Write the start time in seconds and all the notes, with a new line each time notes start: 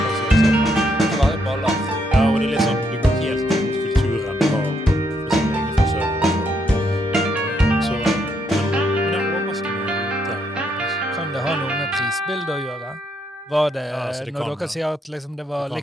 Already playing: G3 D4 G4 A#4 D5 D#5
0.09 D5, ride
0.30 D2 D3 C5, kick, snare
0.43 snare
0.53 D4 A#4
0.65 snare
0.76 G3 G4 A#4, snare
1.00 D4, snare
1.11 snare
1.20 G2 G4 A#4 D5, kick, closed hi-hat
1.46 closed hi-hat
1.66 G3 A#5, snare, closed hi-hat
1.89 A#4 A5
2.11 A2 D3 G5, kick, closed hi-hat
2.37 D4
2.56 A#2 G3 G5, snare, closed hi-hat
2.82 A#3
3.03 C3 G3 C4 D#4 G4 C5 D#5, kick, closed hi-hat
3.27 closed hi-hat
3.49 G3, snare, closed hi-hat
3.73 G4
3.95 G2 C3, kick, closed hi-hat
4.41 C3 D3, snare, closed hi-hat
4.65 D3
4.84 D#3 G4 A#4 D#5, kick, closed hi-hat
5.10 closed hi-hat
5.31 D2 G3 A#5, snare, closed hi-hat
5.54 G4 A5
5.77 D#2 A#2 G5, kick, closed hi-hat
6.00 D#4 A5
6.22 F2 G3 A#5, snare, closed hi-hat
6.46 A#3 G5
6.66 G2 G3 A#3 D4 G4 A#4 D5, kick, closed hi-hat
6.71 A#4
6.92 closed hi-hat
7.14 G3 F5, snare, closed hi-hat
7.25 D5
7.36 A#4 C#5
7.47 C5
7.59 D2 D3 A#4, kick, closed hi-hat
7.70 G4
7.82 D4 F4
7.93 D4
8.03 G3 D4, snare, closed hi-hat
8.27 A#3
8.50 G2 G3 G4 A#4 D5, snare, china
8.54 A#3 D4
8.58 A#4
8.74 D4
8.97 F4
9.19 C4
9.65 D4
9.88 F4
10.11 C4
10.57 D4
10.80 F4
11.02 C4
11.47 D4
11.70 F4
11.93 G4